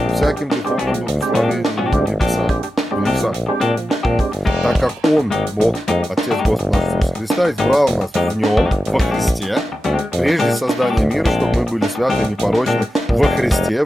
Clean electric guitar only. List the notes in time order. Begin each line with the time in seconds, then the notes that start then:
Already playing: G#3 C4 D4 G4
0.37 muted clean electric guitar stroke
0.50 muted clean electric guitar stroke
0.65 muted clean electric guitar stroke
0.78 G#3 C4 D4 G4
0.93 muted clean electric guitar stroke
1.06 muted clean electric guitar stroke
1.21 muted clean electric guitar stroke
1.34 G#3 C4 D4 G4
1.50 muted clean electric guitar stroke
1.64 muted clean electric guitar stroke
1.78 G#3 C4 D4 G4
1.92 muted clean electric guitar stroke
2.06 muted clean electric guitar stroke
2.20 G#3 C4 D4 G4
2.64 muted clean electric guitar stroke
2.78 muted clean electric guitar stroke
2.91 muted clean electric guitar stroke
3.05 G#3 C4 D4 G4
3.19 muted clean electric guitar stroke
3.32 muted clean electric guitar stroke
3.46 muted clean electric guitar stroke
3.60 G#3 C4 D4 G4
3.75 muted clean electric guitar stroke
3.89 muted clean electric guitar stroke
4.03 G#3 C4 D4 G4
4.18 muted clean electric guitar stroke
4.32 muted clean electric guitar stroke
4.45 G#3 A#3 D#4 G4
4.89 muted clean electric guitar stroke
5.04 muted clean electric guitar stroke
5.17 muted clean electric guitar stroke
5.31 G#3 A#3 D#4 G4
5.45 muted clean electric guitar stroke
5.60 muted clean electric guitar stroke
5.74 muted clean electric guitar stroke
5.88 G#3 A#3 D#4 G4
6.03 muted clean electric guitar stroke
6.17 muted clean electric guitar stroke
6.31 G#3 A#3 D#4 G4
6.45 muted clean electric guitar stroke
6.59 muted clean electric guitar stroke
6.73 G#3 A#3 D#4 G4
7.15 muted clean electric guitar stroke
7.31 muted clean electric guitar stroke
7.45 muted clean electric guitar stroke
7.59 G#3 A#3 D#4 G4
7.73 muted clean electric guitar stroke
7.87 muted clean electric guitar stroke
8.01 muted clean electric guitar stroke
8.15 G#3 A#3 D#4 G4
8.28 muted clean electric guitar stroke
8.43 muted clean electric guitar stroke
8.57 G#3 A#3 D#4 G4
8.72 muted clean electric guitar stroke
8.87 muted clean electric guitar stroke
9.00 G3 B3 C#4 F#4
9.11 G#3 C4 D4 G4
9.43 muted clean electric guitar stroke
9.56 muted clean electric guitar stroke
9.72 muted clean electric guitar stroke
9.85 G#3 C4 D4 G4
9.99 muted clean electric guitar stroke
10.12 muted clean electric guitar stroke
10.26 muted clean electric guitar stroke
10.39 G#3 C4 D4 G4
10.53 muted clean electric guitar stroke
10.67 muted clean electric guitar stroke
10.82 G#3 C4 D4 G4
10.96 muted clean electric guitar stroke
11.11 muted clean electric guitar stroke
11.25 G#3 C4 D4 G4
11.67 muted clean electric guitar stroke
11.81 muted clean electric guitar stroke
11.95 muted clean electric guitar stroke
12.09 G#3 C4 D4 G4
12.24 muted clean electric guitar stroke
12.38 muted clean electric guitar stroke
12.53 muted clean electric guitar stroke
12.66 G#3 C4 D4 G4
12.81 muted clean electric guitar stroke
13.10 muted clean electric guitar stroke
13.23 G#3 C4 D4 G4
13.37 muted clean electric guitar stroke
13.51 G#3 A#3 D#4 G4